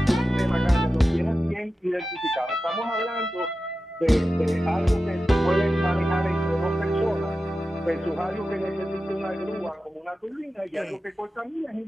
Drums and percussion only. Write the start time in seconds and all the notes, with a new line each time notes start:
0.07 snare, closed hi-hat
0.38 closed hi-hat
0.69 kick, snare, closed hi-hat
1.01 kick, closed hi-hat, crash
4.09 kick, snare, closed hi-hat
4.47 closed hi-hat
4.87 kick, closed hi-hat
5.29 kick, crash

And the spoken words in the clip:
ese es el tema, Carmen, lo tienes bien identificado. Estamos hablando de, algo que se puede manejar entre dos personas versus algo que necesita una grúa como una turbina y algo que cuesta miles en